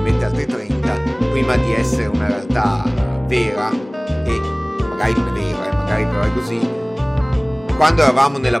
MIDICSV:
0, 0, Header, 1, 6, 480
1, 0, Start_track
1, 0, Tempo, 722892
1, 63, Time_signature, 4, 2, 24, 8
1, 5669, End_track
2, 0, Start_track
2, 0, Title_t, "Tenor saxophone"
2, 0, Program_c, 0, 66
2, 0, Note_on_c, 0, 69, 89
2, 314, Note_off_c, 0, 69, 0
2, 552, Note_on_c, 0, 70, 93
2, 756, Note_on_c, 0, 71, 75
2, 766, Note_off_c, 0, 70, 0
2, 790, Note_on_c, 0, 72, 106
2, 800, Note_off_c, 0, 71, 0
2, 1507, Note_off_c, 0, 72, 0
2, 2230, Note_on_c, 0, 69, 93
2, 2357, Note_off_c, 0, 69, 0
2, 2373, Note_on_c, 0, 67, 85
2, 2479, Note_off_c, 0, 67, 0
2, 2613, Note_on_c, 0, 63, 84
2, 2832, Note_off_c, 0, 63, 0
2, 2851, Note_on_c, 0, 67, 94
2, 3202, Note_on_c, 0, 65, 90
2, 3212, Note_off_c, 0, 67, 0
2, 3582, Note_on_c, 0, 63, 83
2, 3592, Note_off_c, 0, 65, 0
2, 3676, Note_on_c, 0, 62, 101
2, 3686, Note_off_c, 0, 63, 0
2, 4065, Note_on_c, 0, 60, 85
2, 4075, Note_off_c, 0, 62, 0
2, 4296, Note_on_c, 0, 58, 78
2, 4306, Note_off_c, 0, 60, 0
2, 4397, Note_on_c, 0, 57, 86
2, 4407, Note_off_c, 0, 58, 0
2, 4637, Note_on_c, 0, 62, 81
2, 4647, Note_off_c, 0, 57, 0
2, 4789, Note_on_c, 0, 60, 77
2, 4799, Note_off_c, 0, 62, 0
2, 4887, Note_on_c, 0, 57, 89
2, 4897, Note_off_c, 0, 60, 0
2, 5121, Note_on_c, 0, 60, 79
2, 5131, Note_off_c, 0, 57, 0
2, 5423, Note_off_c, 0, 60, 0
2, 5603, Note_on_c, 0, 58, 82
2, 5669, Note_off_c, 0, 58, 0
2, 5669, End_track
3, 0, Start_track
3, 0, Title_t, "Tine electric piano"
3, 0, Program_c, 1, 4
3, 0, Control_c, 1, 64, 127
3, 0, Note_on_c, 1, 54, 70
3, 0, Note_on_c, 1, 59, 64
3, 0, Note_on_c, 1, 61, 66
3, 0, Note_on_c, 1, 63, 66
3, 0, Note_on_c, 1, 71, 77
3, 73, Note_off_c, 1, 61, 0
3, 73, Control_c, 1, 64, 0
3, 74, Note_off_c, 1, 54, 0
3, 75, Note_off_c, 1, 63, 0
3, 78, Note_off_c, 1, 59, 0
3, 78, Note_off_c, 1, 71, 0
3, 201, Control_c, 1, 64, 127
3, 778, Note_on_c, 1, 53, 69
3, 786, Note_on_c, 1, 58, 63
3, 790, Note_on_c, 1, 60, 62
3, 794, Note_on_c, 1, 62, 62
3, 800, Note_on_c, 1, 69, 79
3, 893, Note_off_c, 1, 53, 0
3, 897, Note_off_c, 1, 58, 0
3, 899, Note_off_c, 1, 60, 0
3, 901, Note_off_c, 1, 62, 0
3, 904, Note_off_c, 1, 69, 0
3, 914, Note_on_c, 1, 53, 65
3, 921, Note_on_c, 1, 58, 63
3, 927, Note_on_c, 1, 60, 62
3, 933, Note_on_c, 1, 62, 62
3, 937, Note_on_c, 1, 67, 77
3, 1016, Note_off_c, 1, 58, 0
3, 1018, Note_on_c, 1, 55, 73
3, 1019, Note_off_c, 1, 53, 0
3, 1023, Note_off_c, 1, 60, 0
3, 1024, Note_on_c, 1, 58, 64
3, 1028, Note_off_c, 1, 62, 0
3, 1030, Note_off_c, 1, 67, 0
3, 1031, Control_c, 1, 64, 0
3, 1031, Note_on_c, 1, 60, 65
3, 1035, Note_on_c, 1, 63, 68
3, 1040, Note_on_c, 1, 70, 77
3, 1135, Control_c, 1, 64, 127
3, 1803, Note_off_c, 1, 55, 0
3, 1806, Note_off_c, 1, 58, 0
3, 1810, Note_off_c, 1, 60, 0
3, 1812, Note_off_c, 1, 63, 0
3, 1814, Note_off_c, 1, 70, 0
3, 1969, Note_on_c, 1, 55, 102
3, 1975, Note_on_c, 1, 58, 86
3, 1977, Note_on_c, 1, 60, 90
3, 1987, Note_on_c, 1, 63, 88
3, 1991, Control_c, 1, 64, 0
3, 1992, Note_on_c, 1, 70, 112
3, 2116, Control_c, 1, 64, 127
3, 2275, Note_off_c, 1, 55, 0
3, 2278, Note_off_c, 1, 58, 0
3, 2279, Note_off_c, 1, 60, 0
3, 2284, Note_off_c, 1, 63, 0
3, 2286, Note_off_c, 1, 70, 0
3, 2355, Note_on_c, 1, 55, 63
3, 2359, Note_on_c, 1, 58, 57
3, 2364, Note_on_c, 1, 60, 57
3, 2371, Note_on_c, 1, 63, 58
3, 2378, Note_on_c, 1, 69, 70
3, 2730, Note_off_c, 1, 55, 0
3, 2733, Note_off_c, 1, 58, 0
3, 2735, Note_off_c, 1, 60, 0
3, 2739, Note_off_c, 1, 63, 0
3, 2742, Note_off_c, 1, 69, 0
3, 2836, Note_on_c, 1, 55, 65
3, 2842, Note_on_c, 1, 58, 59
3, 2850, Note_on_c, 1, 60, 61
3, 2854, Note_on_c, 1, 63, 60
3, 2858, Note_on_c, 1, 70, 70
3, 3121, Note_off_c, 1, 55, 0
3, 3124, Note_off_c, 1, 58, 0
3, 3128, Note_off_c, 1, 60, 0
3, 3130, Note_off_c, 1, 63, 0
3, 3132, Note_off_c, 1, 70, 0
3, 3177, Note_on_c, 1, 55, 65
3, 3179, Note_on_c, 1, 58, 57
3, 3186, Note_on_c, 1, 60, 59
3, 3191, Note_on_c, 1, 63, 58
3, 3195, Note_on_c, 1, 69, 69
3, 3414, Note_on_c, 1, 54, 70
3, 3420, Note_off_c, 1, 55, 0
3, 3421, Note_off_c, 1, 58, 0
3, 3421, Note_on_c, 1, 59, 59
3, 3422, Note_off_c, 1, 63, 0
3, 3425, Note_off_c, 1, 60, 0
3, 3426, Note_on_c, 1, 61, 58
3, 3429, Note_off_c, 1, 69, 0
3, 3430, Control_c, 1, 64, 0
3, 3430, Note_on_c, 1, 63, 64
3, 3435, Note_on_c, 1, 70, 78
3, 3543, Control_c, 1, 64, 127
3, 3821, Note_off_c, 1, 54, 0
3, 3825, Note_off_c, 1, 59, 0
3, 3827, Note_off_c, 1, 61, 0
3, 3829, Note_off_c, 1, 63, 0
3, 3831, Note_off_c, 1, 70, 0
3, 3893, Note_on_c, 1, 53, 84
3, 3898, Note_on_c, 1, 58, 78
3, 3902, Note_on_c, 1, 60, 77
3, 3910, Note_on_c, 1, 62, 77
3, 3911, Note_on_c, 1, 69, 93
3, 3913, Control_c, 1, 64, 0
3, 4042, Control_c, 1, 64, 127
3, 4196, Note_off_c, 1, 53, 0
3, 4199, Note_off_c, 1, 58, 0
3, 4201, Note_off_c, 1, 60, 0
3, 4205, Note_off_c, 1, 62, 0
3, 4205, Note_off_c, 1, 69, 0
3, 4274, Note_on_c, 1, 53, 68
3, 4279, Note_on_c, 1, 46, 59
3, 4285, Note_on_c, 1, 60, 64
3, 4291, Note_on_c, 1, 62, 59
3, 4300, Note_on_c, 1, 67, 58
3, 4327, Note_off_c, 1, 67, 0
3, 4343, Note_on_c, 1, 69, 71
3, 4650, Note_off_c, 1, 53, 0
3, 4653, Note_off_c, 1, 46, 0
3, 4656, Note_off_c, 1, 60, 0
3, 4659, Note_off_c, 1, 62, 0
3, 4685, Note_off_c, 1, 69, 0
3, 4756, Note_on_c, 1, 53, 68
3, 4763, Note_on_c, 1, 58, 64
3, 4766, Note_on_c, 1, 60, 63
3, 4772, Note_on_c, 1, 62, 63
3, 4777, Note_on_c, 1, 69, 73
3, 5041, Note_off_c, 1, 53, 0
3, 5045, Note_off_c, 1, 58, 0
3, 5047, Note_off_c, 1, 60, 0
3, 5049, Note_off_c, 1, 62, 0
3, 5052, Note_off_c, 1, 69, 0
3, 5094, Note_on_c, 1, 53, 72
3, 5099, Note_on_c, 1, 58, 64
3, 5108, Note_on_c, 1, 60, 63
3, 5112, Note_on_c, 1, 62, 64
3, 5115, Note_on_c, 1, 66, 60
3, 5160, Note_off_c, 1, 66, 0
3, 5160, Note_on_c, 1, 67, 74
3, 5669, Note_off_c, 1, 53, 0
3, 5669, Note_off_c, 1, 58, 0
3, 5669, Note_off_c, 1, 60, 0
3, 5669, Note_off_c, 1, 62, 0
3, 5669, Note_off_c, 1, 67, 0
3, 5669, End_track
4, 0, Start_track
4, 0, Title_t, "Fingered electric bass"
4, 0, Program_c, 2, 33
4, 68, Note_on_c, 2, 34, 106
4, 258, Note_off_c, 2, 34, 0
4, 462, Note_on_c, 2, 38, 91
4, 726, Note_off_c, 2, 38, 0
4, 799, Note_on_c, 2, 34, 84
4, 985, Note_off_c, 2, 34, 0
4, 1036, Note_on_c, 2, 36, 93
4, 1142, Note_off_c, 2, 36, 0
4, 1179, Note_on_c, 2, 36, 86
4, 1253, Note_off_c, 2, 36, 0
4, 1282, Note_on_c, 2, 38, 82
4, 1386, Note_off_c, 2, 38, 0
4, 1421, Note_on_c, 2, 39, 79
4, 1494, Note_off_c, 2, 39, 0
4, 1658, Note_on_c, 2, 36, 73
4, 1732, Note_off_c, 2, 36, 0
4, 1758, Note_on_c, 2, 33, 80
4, 1864, Note_off_c, 2, 33, 0
4, 1899, Note_on_c, 2, 34, 81
4, 1973, Note_off_c, 2, 34, 0
4, 1989, Note_on_c, 2, 36, 100
4, 2290, Note_off_c, 2, 36, 0
4, 2718, Note_on_c, 2, 39, 80
4, 3096, Note_off_c, 2, 39, 0
4, 3341, Note_on_c, 2, 36, 77
4, 3414, Note_off_c, 2, 36, 0
4, 3441, Note_on_c, 2, 35, 88
4, 3546, Note_off_c, 2, 35, 0
4, 3582, Note_on_c, 2, 32, 83
4, 3655, Note_off_c, 2, 32, 0
4, 3807, Note_on_c, 2, 32, 78
4, 3885, Note_off_c, 2, 32, 0
4, 3917, Note_on_c, 2, 34, 97
4, 4215, Note_off_c, 2, 34, 0
4, 4641, Note_on_c, 2, 36, 82
4, 5018, Note_off_c, 2, 36, 0
4, 5253, Note_on_c, 2, 33, 86
4, 5329, Note_off_c, 2, 33, 0
4, 5594, Note_on_c, 2, 34, 77
4, 5669, Note_off_c, 2, 34, 0
4, 5669, End_track
5, 0, Start_track
5, 0, Title_t, "Muted fingered electric bass strokes"
5, 3191, Note_on_c, 9, 29, 42
5, 3257, Note_off_c, 9, 29, 0
5, 5117, Note_on_c, 9, 29, 44
5, 5183, Note_off_c, 9, 29, 0
5, 5669, End_track
6, 0, Start_track
6, 0, Title_t, "Drums"
6, 61, Note_on_c, 9, 36, 110
6, 75, Note_on_c, 9, 38, 57
6, 127, Note_off_c, 9, 36, 0
6, 141, Note_off_c, 9, 38, 0
6, 218, Note_on_c, 9, 38, 45
6, 284, Note_off_c, 9, 38, 0
6, 321, Note_on_c, 9, 38, 62
6, 387, Note_off_c, 9, 38, 0
6, 460, Note_on_c, 9, 38, 57
6, 527, Note_off_c, 9, 38, 0
6, 561, Note_on_c, 9, 38, 63
6, 628, Note_off_c, 9, 38, 0
6, 700, Note_on_c, 9, 38, 57
6, 767, Note_off_c, 9, 38, 0
6, 800, Note_on_c, 9, 38, 73
6, 866, Note_off_c, 9, 38, 0
6, 939, Note_on_c, 9, 38, 62
6, 1006, Note_off_c, 9, 38, 0
6, 1026, Note_on_c, 9, 36, 89
6, 1039, Note_on_c, 9, 38, 73
6, 1092, Note_off_c, 9, 36, 0
6, 1105, Note_off_c, 9, 38, 0
6, 1178, Note_on_c, 9, 38, 67
6, 1245, Note_off_c, 9, 38, 0
6, 1277, Note_on_c, 9, 38, 88
6, 1344, Note_off_c, 9, 38, 0
6, 1418, Note_on_c, 9, 38, 74
6, 1484, Note_off_c, 9, 38, 0
6, 1519, Note_on_c, 9, 38, 84
6, 1586, Note_off_c, 9, 38, 0
6, 1658, Note_on_c, 9, 38, 77
6, 1724, Note_off_c, 9, 38, 0
6, 1759, Note_on_c, 9, 38, 95
6, 1825, Note_off_c, 9, 38, 0
6, 1895, Note_on_c, 9, 38, 84
6, 1961, Note_off_c, 9, 38, 0
6, 1973, Note_on_c, 9, 42, 75
6, 1981, Note_on_c, 9, 36, 100
6, 2040, Note_off_c, 9, 42, 0
6, 2047, Note_off_c, 9, 36, 0
6, 2214, Note_on_c, 9, 42, 64
6, 2280, Note_off_c, 9, 42, 0
6, 2466, Note_on_c, 9, 42, 65
6, 2476, Note_on_c, 9, 38, 90
6, 2532, Note_off_c, 9, 42, 0
6, 2542, Note_off_c, 9, 38, 0
6, 2703, Note_on_c, 9, 42, 63
6, 2717, Note_on_c, 9, 38, 32
6, 2769, Note_off_c, 9, 42, 0
6, 2784, Note_off_c, 9, 38, 0
6, 2841, Note_on_c, 9, 36, 73
6, 2907, Note_off_c, 9, 36, 0
6, 2945, Note_on_c, 9, 42, 79
6, 3012, Note_off_c, 9, 42, 0
6, 3178, Note_on_c, 9, 42, 69
6, 3186, Note_on_c, 9, 36, 83
6, 3245, Note_off_c, 9, 42, 0
6, 3252, Note_off_c, 9, 36, 0
6, 3420, Note_on_c, 9, 42, 78
6, 3435, Note_on_c, 9, 38, 100
6, 3486, Note_off_c, 9, 42, 0
6, 3502, Note_off_c, 9, 38, 0
6, 3675, Note_on_c, 9, 42, 72
6, 3682, Note_on_c, 9, 38, 34
6, 3741, Note_off_c, 9, 42, 0
6, 3748, Note_off_c, 9, 38, 0
6, 3800, Note_on_c, 9, 36, 77
6, 3866, Note_off_c, 9, 36, 0
6, 3897, Note_on_c, 9, 42, 70
6, 3963, Note_off_c, 9, 42, 0
6, 4135, Note_on_c, 9, 42, 67
6, 4138, Note_on_c, 9, 36, 89
6, 4158, Note_on_c, 9, 38, 32
6, 4202, Note_off_c, 9, 42, 0
6, 4205, Note_off_c, 9, 36, 0
6, 4224, Note_off_c, 9, 38, 0
6, 4389, Note_on_c, 9, 42, 64
6, 4399, Note_on_c, 9, 38, 90
6, 4455, Note_off_c, 9, 42, 0
6, 4466, Note_off_c, 9, 38, 0
6, 4626, Note_on_c, 9, 42, 70
6, 4692, Note_off_c, 9, 42, 0
6, 4764, Note_on_c, 9, 36, 74
6, 4830, Note_off_c, 9, 36, 0
6, 4866, Note_on_c, 9, 36, 90
6, 4872, Note_on_c, 9, 42, 82
6, 4932, Note_off_c, 9, 36, 0
6, 4939, Note_off_c, 9, 42, 0
6, 5105, Note_on_c, 9, 42, 67
6, 5109, Note_on_c, 9, 36, 92
6, 5171, Note_off_c, 9, 42, 0
6, 5175, Note_off_c, 9, 36, 0
6, 5245, Note_on_c, 9, 36, 76
6, 5312, Note_off_c, 9, 36, 0
6, 5346, Note_on_c, 9, 42, 75
6, 5361, Note_on_c, 9, 38, 99
6, 5412, Note_off_c, 9, 42, 0
6, 5428, Note_off_c, 9, 38, 0
6, 5600, Note_on_c, 9, 42, 75
6, 5607, Note_on_c, 9, 38, 35
6, 5667, Note_off_c, 9, 42, 0
6, 5669, Note_off_c, 9, 38, 0
6, 5669, End_track
0, 0, End_of_file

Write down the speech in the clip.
mette altri 30 prima di essere una realtà vera e magari non è vero, eh, magari però è così. Quando eravamo nella